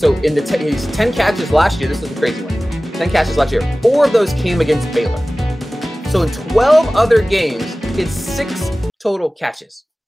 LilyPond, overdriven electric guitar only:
\new Staff \with { instrumentName = "Overdriven electric guitar" } { \time 4/4 \key fis \minor \tempo 4 = 135 fis16 r8. b16 r16 a16 r16 e16 r16 cis'16 fis16 fis16 e'16 r8 | fis16 r8. b16 r16 a16 r16 e16 r16 cis'16 fis16 fis16 e'16 r8 | b16 r8. e'16 r16 d'16 r16 a16 r16 fis'16 b16 b16 a'16 r8 | b16 r8. e'16 r16 d'16 r16 a16 r16 fis'16 b16 b16 a'16 r8 |
fis16 r8. b16 r16 a16 r16 e16 r16 cis'16 fis16 fis16 e'16 r8 | }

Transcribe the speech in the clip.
So in the t- he's 10 catches last year. This is the crazy one. 10 catches last year. Four of those came against Baylor. So in 12 other games, he had six total catches.